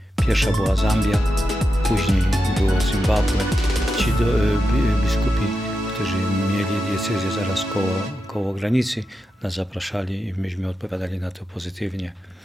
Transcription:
0.18 A1 A3 C#4 E4 C#5 E5 E6, kick, snare, closed hi-hat, riser, cabasa
0.30 open hi-hat, cabasa
0.41 A2 A3 C#4 E4 A4 C#5 A5 A6, open hi-hat, cabasa
0.54 C#6, closed hi-hat, cabasa
0.66 A1, kick, closed hi-hat, cabasa
0.77 A3 C#4 E4 A4 C#5 E5 E6, closed hi-hat, cabasa
0.90 A1, snare, open hi-hat, cabasa
1.02 closed hi-hat, cabasa
1.13 E1 E3 G#3 B3 E4 G#4 B4 E5 E6, kick, snare, closed hi-hat, cabasa
1.26 closed hi-hat, cabasa
1.37 E1, open hi-hat, cabasa
1.49 G#3 B3 E4 G#4 B4 E5 E6, snare, closed hi-hat, cabasa
1.61 E1, kick, closed hi-hat, cabasa
1.73 closed hi-hat, cabasa
1.85 E1 G#5, snare, open hi-hat, cabasa
1.96 G#3 B3 E4 G#4 B4 E5 E6, closed hi-hat, cabasa
2.09 F#1 A3 C#4 F#4 C#5 F#5 F#6, kick, snare, closed hi-hat, cabasa
2.21 closed hi-hat, cabasa
2.32 F#2 A3 C#4 F#4 A4 C#5 A5 A6, snare, open hi-hat, cabasa
2.45 F#5, closed hi-hat, cabasa
2.56 F#1 F#5, kick, snare, closed hi-hat, cabasa
2.68 A3 C#4 F#4 A4 C#5 F#5 F#6, closed hi-hat, cabasa
2.80 F#1, snare, open hi-hat, cabasa
2.92 closed hi-hat, cabasa
3.03 B1 B3 D4 F#4 B4 D5 F#5 F#6, kick, snare, closed hi-hat, cabasa
3.16 snare, closed hi-hat, cabasa
3.28 B1, snare, open hi-hat, cabasa
3.39 B3 D4 F#4 B4 D5 F#5 F#6, snare, closed hi-hat, cabasa
3.52 B1, kick, snare, closed hi-hat, cabasa
3.58 snare
3.64 snare, closed hi-hat, cabasa
3.70 snare
3.76 B1, snare, open hi-hat, cabasa
3.82 snare
3.87 B3 D4 F#4 B4 D5 F#5 F#6, snare, closed hi-hat, cabasa
3.94 A3, snare
3.99 A1 A2 A3 C#4 E4 A4 C#5 E5 E6, snare, floor tom, open hi-hat, impact

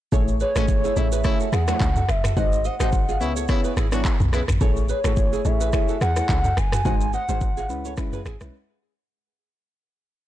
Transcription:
0.12 A1 A3 E4 G#4 A4 C#5, kick, shaker
0.28 shaker
0.40 G#4 B4 C#5, shaker
0.56 G#1 A2 G#3 A3 C#4 E4 F#4 G#4 A4 C#5, finger snap, cross-stick, shaker
0.68 kick, shaker
0.84 E4 G#4, shaker
0.96 A1 C#3 A3 E4 G#4 C#5 E5, shaker
1.12 G#4 B4, shaker
1.24 C#3 A3 E4 G#4 C#5, finger snap, kick, cross-stick, shaker
1.40 F#4 A4, shaker
1.53 E2 E4 G#4 F#5, finger snap, cross-stick, shaker
1.68 F#3 A3 D4 E4 F#4 G#4 C#5, finger snap, cross-stick, shaker
1.80 C#2, kick, clap, shaker
1.96 F#4 A4, mid tom, shaker
2.09 F#1 E5, finger snap, cross-stick, shaker
2.24 F#4 A4, finger snap, cross-stick, mid tom, shaker
2.36 G#1 G#3 D#4 F#4 C5 D#5 F#5, kick, shaker
2.52 shaker
2.65 C5 D#5 F#5, shaker
2.80 G#1 C3 G#3 D#4 F#4 G#4 C5, finger snap, cross-stick, shaker
2.92 kick, shaker
3.09 F4 G#4, shaker
3.21 C#2 C#3 B3 E4 G#4 C#5, shaker
3.37 A4 C#5, shaker
3.48 C#3 B3 E4 G#4 C#5, finger snap, kick, cross-stick, shaker
3.64 G#4 B4, shaker
3.77 G#1 E4 G#4, finger snap, cross-stick, shaker
3.92 F#3 B3 D4 E4 F#4 G#4 C#5, finger snap, cross-stick, shaker
4.05 kick, clap, shaker
4.20 B1, mid tom, shaker
4.33 C#3 B3 E4 G#4 B4, finger snap, cross-stick, shaker
4.48 G#1, finger snap, cross-stick, mid tom, shaker
4.61 A1 A3 E4 G#4 A4 C#5, kick, shaker
4.76 shaker
4.89 G#4 B4 C#5, shaker
5.04 G#1 A3 E4 F#4 G#4 A4 C#5, finger snap, cross-stick, shaker
5.16 kick, shaker
5.33 E4 G#4, shaker
5.45 A1 A3 E4 G#4 C#5 E5, shaker
5.61 G#4 B4, shaker
5.73 A3 E4 G#4 C#5, finger snap, kick, cross-stick, shaker
5.89 F#4 A4, shaker
6.01 E2 E4 G#4 F#5, finger snap, cross-stick, shaker
6.16 A3 E4 G#4 C#5, finger snap, cross-stick, shaker
6.29 C#2, kick, clap, shaker
6.44 F#4 A4, mid tom, shaker
6.57 F#1 G#5, finger snap, cross-stick, shaker
6.72 F#4 A4, finger snap, cross-stick, mid tom, shaker
6.85 G#1 G#3 D#4 F#4 C5 D#5 F#5 G#5, kick, shaker
7.01 shaker
7.13 C5 D#5 F#5, shaker
7.29 G#1 G#3 D#4 F#4 G#4 C5, shaker
7.41 kick, shaker
7.57 F4 G#4, shaker
7.69 C#2 G#3 C#4 E4 B4, shaker
7.85 A4 C#5, shaker
7.97 G#3 C#4 E4 B4, finger snap, kick, cross-stick, shaker
8.13 G#4 B4, mid tom, shaker
8.25 G#1 E4 G#4, finger snap, cross-stick, shaker
8.41 B1 G#3 C#4 E4 B4, finger snap, cross-stick, shaker

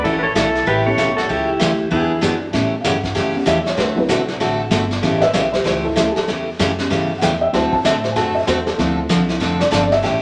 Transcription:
0.04 A1 C#3 E3 A3 C#4 E4 G4 A4, brush sweep, kick
0.19 B4
0.23 A4 C#5
0.35 B1 C#3 E3 A3 C#4 E4 G4 A4, snare, hi-hat pedal
0.55 snare
0.66 A1 C#3 E3 A3 C#4 G4 B4, brush sweep, kick
0.86 A3 B3 C#4 E4 G4 A4 C#5
0.97 B1 C#3 E3 A3 C#4 G4, snare, hi-hat pedal
1.17 F#4 A4, snare
1.29 C#2 C#3 E3 A3 C#4 E4 G4, brush sweep, kick
1.59 D2 C#3 E3 A3 C#4 G4, snare, hi-hat pedal
1.91 E2 E3 B3 D4 E4 G#4, brush sweep, kick
2.21 F#2 E3 G#3 B3 D4 E4 F#4 G#4, snare, hi-hat pedal
2.53 A2 C#3 E3 G3 A3 B3 C#4 G4, brush sweep, kick, snare
2.81 G2 C#3 E3 A3 F5, kick, snare, hi-hat pedal
2.85 C#4 G4 F#5
3.04 kick, snare
3.15 F#2 C#3 E3 A3 C#4 G4, brush sweep, kick, snare
3.35 G3 B3 C#4
3.46 E2 C#3 E3 A3 C#4 G4 E5, kick, snare, hi-hat pedal
3.66 C#5, snare
3.77 D2 D3 A3 C4 F#4 A4 B4, brush sweep, kick, snare
3.96 F#3 C4 E4 B4
4.09 B1 D3 A3 C4 F#4 A4, kick, snare, hi-hat pedal
4.28 snare
4.40 A1 D3 A3 C4 F#4 A4, brush sweep, kick, snare
4.71 G1 D3 A3 C4 F#4 A4, kick, snare, hi-hat pedal
4.91 snare
5.02 A1 C#3 E3 G3 A3 B3 C#4 G4, brush sweep, kick, snare
5.17 D#5
5.21 B4 E5, snare
5.33 B1 C#3 E3 A3 C#4 G4 B4 E5, kick, snare, hi-hat pedal
5.52 G4 C5, snare
5.64 C#2 C#3 E3 A3 C#4 G4 C5, brush sweep, kick, snare
5.84 E4 A4
5.96 D2 C#3 E3 A3 C#4 E4 G4 A4, kick, snare, hi-hat pedal
6.12 G#4, muted upright bass stroke
6.16 A4, snare
6.28 E2 C#3 E3 A3 C#4 G4, brush sweep, kick, snare
6.59 F#2 C#3 E3 A3 C#4 G4, kick, snare, hi-hat pedal
6.78 G3 B3 C#4, snare
6.90 G2 C#3 E3 A3 C#4 G4, brush sweep, kick, snare
7.18 E2 C#3 E3 F#5
7.22 A3 C#4 G4 G5, kick, snare, hi-hat pedal
7.41 E5
7.53 D2 D3 F#3 A3 C4 E4 F#4 A4 C5, brush sweep, kick, snare
7.72 A5, muted upright bass stroke, kick
7.85 A2 D3 A3 C4 F#4 A4 E5, kick, snare, hi-hat pedal
8.04 C5, snare
8.12 G#5
8.16 F#2 D3 A3 C4 F#4 A4 A5, brush sweep, kick, snare
8.35 E5
8.47 E2 D3 A3 C4 F#4 A4 C5, kick, snare, hi-hat pedal
8.66 A4, snare
8.78 D2 D3 F3 C4 D4 E4 A4, brush sweep, kick, snare
9.09 C2 D3 F3 C4 D4 A4, kick, snare, hi-hat pedal
9.28 F3 C4 E4, snare
9.40 F1 D3 F3 C4 D4 A4, brush sweep, kick, snare
9.60 D5, snare
9.71 G1 D3 F3 C4 D4 A4, kick, snare, hi-hat pedal
9.92 E5, snare
10.03 A1 C#3 E3 A3 C#4 G4 G5, brush sweep, kick, snare

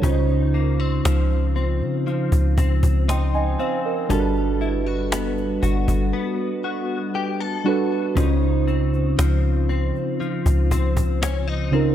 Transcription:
Already playing: B3 A4
0.02 C#2 C#3 C#4 D#4 F4 C5, cajon bass
0.29 cajon slap
0.54 A#3, cajon slap
0.80 C4, cajon slap
1.05 C#2 F3, cajon slap
1.31 cajon slap
1.56 C4, cajon slap
1.81 C#3, cajon slap
2.07 F3, cajon slap
2.32 C#2, cajon bass
2.58 C#2 C4, cajon bass
2.83 C#2, cajon bass
3.08 D#4 G5 C6, cajon slap
3.34 D#5 G#5, cajon slap
3.59 C4 C5 F5, cajon slap
3.85 A#4 D#5
4.09 G1 G3 D4 F#4 A4 A#4, cajon bass
4.19 B4
4.35 cajon slap
4.61 E4, cajon slap
4.86 F#4, cajon slap
5.12 B3, cajon slap
5.38 cajon slap
5.63 G1 F#4, cajon bass
5.88 G1, cajon bass
6.13 B3
6.64 F#4
7.15 G4
7.40 A4
7.64 G3 D4 F#4 A4 B4
8.15 C#2 C#3 C#4 D#4 F4 C5, cajon bass
8.42 cajon slap
8.68 C4, cajon slap
8.94 cajon slap
9.18 C#2 F3, cajon slap
9.44 cajon slap
9.69 C4, cajon slap
9.95 cajon slap
10.20 F3, cajon slap
10.46 C#2, cajon bass
10.71 C4, cajon bass
10.97 cajon bass
11.22 C#4, cajon slap
11.47 D#4, cajon slap
11.71 C#3 C4 C#4 D#4 F4, cajon slap
11.75 A#4

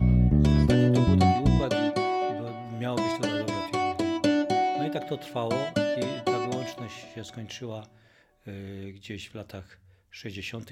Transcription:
Already playing: B1
0.31 D2
0.45 E4
0.69 B2 D4
0.95 E4
1.07 F#2
1.21 F#4
1.45 B1 E4
1.71 D4
1.96 F#4
2.97 E4
3.23 D4
3.48 E4
3.73 F#4
3.99 E4
4.24 D4
4.50 F#4
5.51 E4
5.76 D4
6.02 E4
6.27 F#4
6.52 E4

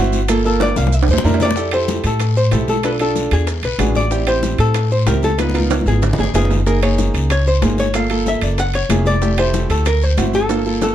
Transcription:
Already playing: G1 C4 E4 F#4
0.13 high bongo, high conga, short guiro, maracas
0.28 A#3 F4 A4, high bongo, high conga, high timbale, long guiro, maracas
0.45 A#3 F4 A4 A#4, high conga, maracas
0.60 D5, high bongo, high conga, high timbale, short guiro, maracas
0.76 C2 F5, high bongo, high conga, short guiro, maracas
0.87 high bongo
0.93 E5, high conga, long guiro, maracas
1.03 high timbale
1.08 E2 C5, high bongo, high conga, maracas
1.13 low timbale
1.18 low bongo
1.24 F2 D4 E4 A#4, high conga, low timbale, short guiro, maracas
1.29 low bongo
1.34 low timbale
1.40 D5, low bongo, short guiro, maracas
1.45 low timbale
1.51 low bongo
1.56 E4 G4 A4, high bongo, high conga, long guiro, maracas
1.71 E4 G4 A4 C5, high bongo, high conga, high timbale, maracas
1.88 high bongo, high conga, short guiro, maracas
2.04 A2 A4, high conga, high timbale, short guiro, maracas
2.20 high bongo, high conga, high timbale, long guiro, maracas
2.36 C5, high bongo, high conga, maracas
2.51 B1 E4 G4 A4, high bongo, low bongo, high conga, high timbale, low timbale, short guiro, maracas
2.68 A4, high bongo, high conga, short guiro, maracas
2.83 D4 F4 A4 B4, high bongo, high conga, high timbale, long guiro, maracas
2.99 D4 F4 A4, high bongo, high conga, high timbale, maracas
3.16 high bongo, high conga, short guiro, maracas
3.31 E2 G#4, high timbale, short guiro, maracas
3.47 high bongo, high conga, high timbale, long guiro, maracas
3.63 B1 B4, high bongo, high conga, high timbale, maracas
3.78 A1 D4 F#4 G#4, high bongo, low bongo, high conga, high timbale, low timbale, short guiro, maracas
3.95 D5, high bongo, high conga, short guiro, maracas
4.11 C4 E4 G4, high bongo, high conga, long guiro, maracas
4.27 C4 E4 G4 C5, high bongo, high timbale, maracas
4.43 high bongo, high conga, short guiro, maracas
4.58 A2 A4, high conga, high timbale, short guiro, maracas
4.74 high bongo, high conga, high timbale, long guiro, maracas
4.91 C5, high bongo, high conga, maracas
5.06 C#2 C4 E4 G4 A#4, high bongo, low bongo, high conga, high timbale, low timbale, short guiro, maracas
5.22 A4, high bongo, high conga, short guiro, maracas
5.38 B3 D#4 F4 B4, high bongo, high conga, high timbale, long guiro, maracas
5.49 high conga
5.54 B3 D#4 F4 A#4, high bongo, high timbale, maracas
5.60 high conga
5.70 high bongo, high timbale, short guiro, maracas
5.81 high conga
5.86 G#1 G#4, short guiro, maracas
5.92 high conga
6.02 high bongo, low conga, high timbale, long guiro, maracas
6.13 low conga
6.18 G1 G#4, high bongo, low timbale, maracas
6.24 low conga
6.34 F#1 B3 D#4 F4 G#4, high bongo, low bongo, low timbale, short guiro, maracas
6.45 low conga
6.50 high bongo, low timbale, short guiro, maracas
6.56 low conga
6.66 A#3 D#4 G#4 A#4, high bongo, high conga, long guiro, maracas
6.82 A#3 D#4 G#4 C#5, high bongo, high conga, high timbale, maracas
6.98 high bongo, high conga, short guiro, maracas
7.14 C#2, high conga, high timbale, short guiro, maracas
7.30 C#5, high bongo, high conga, high timbale, long guiro, maracas
7.46 C5, high bongo, high conga, maracas
7.62 G1 A#3 D#4 G#4, high bongo, low bongo, high conga, high timbale, low timbale, short guiro, maracas
7.78 C#5, high bongo, high conga, short guiro, maracas
7.94 A#3 F4 A4 F5, high bongo, high conga, high timbale, long guiro, maracas
8.10 A#3 F4 A4, high bongo, high conga, high timbale, maracas
8.26 E5, high bongo, high conga, short guiro, maracas
8.41 F#1 D5, high conga, high timbale, short guiro, maracas
8.58 F#5, high bongo, high conga, high timbale, long guiro, maracas
8.74 C#5, high bongo, high conga, high timbale, maracas
8.89 F1 A#3 E4 G#4, high bongo, low bongo, high conga, high timbale, low timbale, short guiro, maracas
9.06 D5, high bongo, high conga, short guiro, maracas
9.22 A3 E4 G4, high bongo, high conga, long guiro, maracas
9.38 A3 E4 G4 C5, high bongo, high conga, high timbale, maracas
9.54 high bongo, high conga, short guiro, maracas
9.70 D2 A4, high conga, high timbale, short guiro, maracas
9.86 A#4, high bongo, high conga, high timbale, long guiro, maracas
10.02 C5, high bongo, high conga, maracas
10.17 G1 C4 E4 F#4, high bongo, low bongo, high conga, high timbale, low timbale, short guiro, maracas
10.33 A4, high bongo, high conga, short guiro, maracas
10.49 A#3 F4 A4, high bongo, high conga, high timbale, long guiro, maracas
10.66 A#3 F4 A4, high bongo, high conga, maracas
10.81 A4, high bongo, high conga, high timbale, short guiro, maracas

